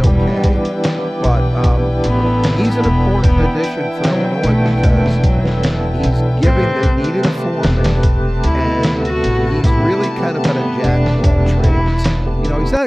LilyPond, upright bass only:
\new Staff \with { instrumentName = "Upright bass" } { \clef bass \time 4/4 \key e \minor \tempo 4 = 75 e,,8 r4 b,,4 a,,4 e,,8 | e,,8 r4 b,,8 e,,4. b,,8 | a,,8 r4 e,,4 d,4 a,,8 | a,,8 r4 e,,8 e,,2 | }